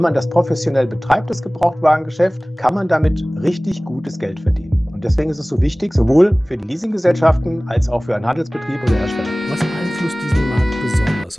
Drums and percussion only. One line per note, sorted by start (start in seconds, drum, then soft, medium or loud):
3.03 kick loud
3.03 closed hi-hat medium
3.40 closed hi-hat medium
3.76 closed hi-hat medium
4.13 closed hi-hat medium
4.47 kick medium
4.47 closed hi-hat medium
4.72 kick medium
4.87 closed hi-hat medium
5.09 kick medium
5.22 closed hi-hat medium
5.58 kick medium
5.58 closed hi-hat medium
5.95 kick loud
5.95 closed hi-hat medium
6.31 kick medium
6.31 closed hi-hat medium
6.69 closed hi-hat medium
7.05 closed hi-hat medium
7.28 kick medium
7.42 closed hi-hat medium
7.77 kick loud
7.77 closed hi-hat medium
8.15 closed hi-hat medium
8.52 closed hi-hat medium
8.87 kick loud
8.87 closed hi-hat medium
8.87 crash medium
8.87 shaker medium
9.11 shaker soft
9.25 closed hi-hat medium
9.48 shaker soft
9.61 finger snap loud
9.61 snare loud
9.61 closed hi-hat medium
9.61 shaker medium
9.85 shaker soft
9.98 closed hi-hat medium
9.98 shaker soft
10.22 shaker soft
10.32 kick medium
10.32 closed hi-hat medium
10.32 shaker medium
10.57 kick medium
10.57 shaker soft
10.72 closed hi-hat medium
10.94 kick medium
10.94 shaker soft
11.07 finger snap medium
11.07 snare loud
11.07 closed hi-hat medium
11.07 shaker medium